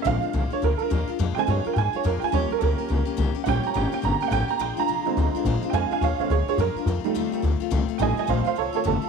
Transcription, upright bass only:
X:1
M:4/4
L:1/8
Q:"Swing" 1/4=212
K:Bbmix
V:1 name="Upright bass" clef=bass
B,,, z C,, z D,, z E,, z | F,, z G,, z A,, z F,, z | E,, z D,, z _D,, z C,, z | B,,, z A,,, z G,,, z =A,,, z |
B,,, z C,, z D,, z B,,, z | F,, z E,, z D,, z _G,, z | F,, z E,, z D,, z C,, z | =A,,, z B,,, z C,, z F,,, z |]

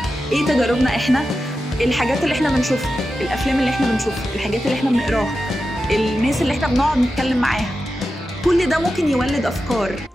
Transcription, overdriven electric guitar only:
X:1
M:4/4
L:1/8
Q:"Swing" 1/4=143
K:Gmix
V:1 name="Overdriven electric guitar" clef=bass
[D,A,] [D,A,] [D,B,] [D,B,] [D,A,] [D,A,] [D,B,] [D,B,] | [D,A,] [D,A,] [D,B,] [D,B,] [D,A,] [D,A,] [D,B,] [D,B,] | [C,G,] [C,G,] [C,A,] [C,A,] [C,G,] [C,G,] [C,A,] [C,A,] | [G,,D,] [G,,D,] [G,,E,] [G,,E,] [D,A,] [D,A,] [D,B,] [D,B,] |
[G,,D,] [G,,D,] [G,,E,] [G,,E,] [G,,D,] [G,,D,] [G,,E,] [G,,E,] | [G,,D,] [G,,D,] [G,,E,] [G,,E,] [G,,D,] [G,,D,] [G,,E,] [G,,E,] |]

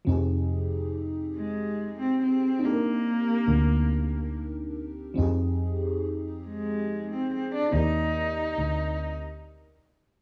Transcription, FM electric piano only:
X:1
M:6/8
L:1/8
Q:3/8=47
K:Fdor
V:1 name="FM electric piano"
[F,CEGA]6 | [CDEG=AB]6 | [F,CEGA]6 | [CEGBd]6 |]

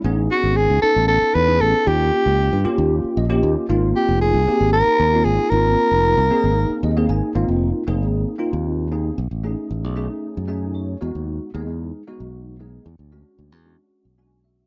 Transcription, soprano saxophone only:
X:1
M:7/8
L:1/8
Q:1/4=115
K:Ab
V:1 name="Soprano saxophone"
z _G ^G =A A =B A | G3 z4 | z G A2 B2 A | B4- B z2 |
z6 z | z6 z | z6 z | z6 z |]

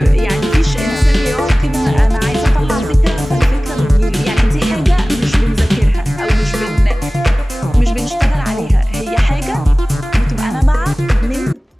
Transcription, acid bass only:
X:1
M:4/4
L:1/16
Q:1/4=125
K:Dm
V:1 name="Acid bass" clef=bass
D, F D, F G, z A, D, z2 D, F G, D C D, | D, F D, F G, z A, D, z2 D, F G, D C D, | D, F D, F G, z A, D, z2 D D, D D D,, G, | D, F D, F G, z A, D, z2 D, F G, D C D, |
D, F D, F G, z A, D, z2 D, F G, D C D, | D, F D, F G, z A, D, z2 D, F G, D C D, |]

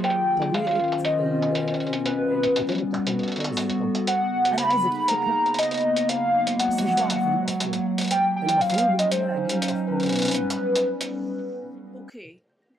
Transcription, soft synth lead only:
X:1
M:4/4
L:1/16
Q:1/4=119
K:C#mix
V:1 name="Soft synth lead"
=g4 e4 d6 z2 | B6 z8 z2 | f4 b4 a4 d4 | e4 f8- f2 z2 |
=g2 g2 e3 d =c4 z2 B2- | B12 z4 |]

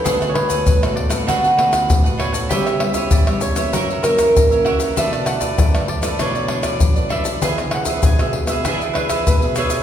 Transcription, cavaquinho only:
X:1
M:4/4
L:1/16
Q:1/4=98
K:Bdor
V:1 name="Cavaquinho"
[DABf] [ABf] z [ABf]2 [ABf] z [ABf] [DABf] [ABf] [DABf] [ABf]2 [ABf] [DABf] [ABf] | [=GBce] [Bce] z [Bce]2 [Bce] z [Bce] [F^Ace] [Ace] [FAce] [Ace]2 [Ace] [FAce] [Ace] | [DABd] [ABd] z [ABd]2 [ABd] z [ABd] [DABd] [ABd] [DABd] [ABd]2 [ABd] [DABd] [ABd] | [DGBe] [GBe] z [GBe]2 [GBe] z [GBe] [DGBe] [GBe] [DGBe] [GBe]2 [GBe] [DGBe] [GBe] |]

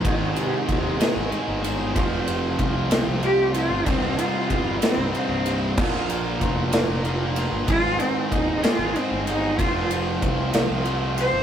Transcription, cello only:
X:1
M:6/8
L:1/8
Q:3/8=63
K:Ablyd
V:1 name="Cello"
E, C, C,2 z2 | z4 G F | C F2 C C2 | z6 |
F C E F C E | F z4 c |]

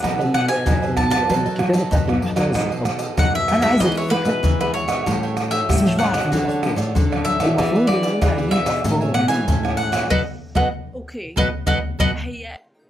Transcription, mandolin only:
X:1
M:4/4
L:1/16
Q:1/4=95
K:Bmix
V:1 name="Mandolin"
f2 f g3 a a6- a z2 | z4 f e2 e d c B3 B c2- | c3 e3 f4 z4 e2- | e2 =d4 e4 f g3 f2 |
[Bdf] z2 [Bdf] z4 [Bdf] z [Bdf] z [Bdf] z3 |]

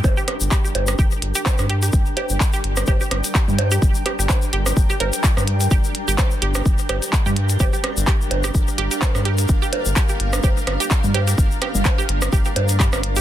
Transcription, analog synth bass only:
X:1
M:4/4
L:1/16
Q:"Swing 16ths" 1/4=127
K:Gm
V:1 name="Analog synth bass" clef=bass
G,,, z2 G,,, z2 G,,,2 G,,, z G,,, z2 G,,3 | G,,, z2 G,,, z2 G,,,2 G,,, z G,,, z2 G,,3 | G,,, z2 G,,, z2 G,,,2 G,,, z G,,, z2 G,,3 | G,,, z2 G,,, z2 G,,,2 G,,, z G,,, z2 G,,3 |
G,,, z2 G,,, z2 G,,,2 G,,, z G,,, z2 G,,3 | G,,, z2 G,,, z2 G,,,2 G,,, z G,,, z2 G,,3 | G,,, z2 G,,, z2 G,,,2 G,,, z G,,3 G,,,3 |]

